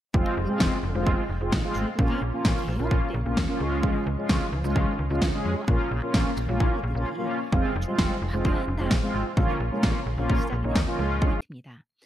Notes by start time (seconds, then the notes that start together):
0.14 F1 G#3 C4 F4, kick
0.37 F1
0.49 G#3 C4 F4
0.60 F1, kick, snare
0.83 F1
0.95 F1 G#3 C4 F4
1.07 F1, kick
1.29 F1
1.41 F1 G#3 C4 F4
1.52 A#1, kick, snare
1.64 G#3 C4 F4
1.76 G#1
1.99 A#1 A#3 C#4 F4, kick
2.22 A#1
2.33 A#3 C#4 F4
2.45 A#1, kick, snare
2.68 A#1
2.79 A#1 A#3 C#4 F4
2.91 A#1, kick
3.14 A#1
3.26 A#1 A#3 C#4 F4
3.37 D#2, kick, snare
3.49 A#3 C#4 F4
3.60 C#2 G#3 C#4 F4
3.83 kick
4.07 C#2
4.18 G#3 C#4 F4
4.29 C#2, kick, snare
4.53 C#2
4.64 C#2 G#3 C#4 F4
4.76 C#2, kick
4.99 C#2
5.10 C#2 G#3 C#4 F4
5.22 C#2, kick, snare
5.33 G#3 C#4 G#4
5.45 F2
5.68 A#1 A#3 C#4 F4, kick
5.91 A#1
6.03 A#3 C#4 F4
6.14 A#1, kick, snare
6.37 A#1
6.49 A#1 A#3 C#4 F4
6.60 A#1, kick
6.83 A#1
6.95 A#1 A#3 C#4 F4
7.18 A#3 C#4 F4
7.52 F1 G#3 C4 F4, kick
7.76 F1
7.87 G#3 C4 F4
7.99 F1, kick, snare
8.22 F1
8.33 F1 G#3 C4 F4
8.45 F1, kick
8.68 F1
8.79 F1 G#3 C4 F4
8.91 A#1, kick, snare
9.03 G#3 C4 F4
9.14 G#1
9.37 A#1 A#3 C#4 F4, kick
9.60 A#1
9.72 A#3 C#4 F4
9.83 A#1, kick, snare
10.06 A#1
10.18 A#1 A#3 C#4 F4
10.30 A#1, kick
10.53 A#1
10.64 A#1 A#3 C#4 D#4
10.75 D#2, kick, snare
10.87 A#3 C#4 F4
10.99 C#2 G#3 C#4 F4
11.22 kick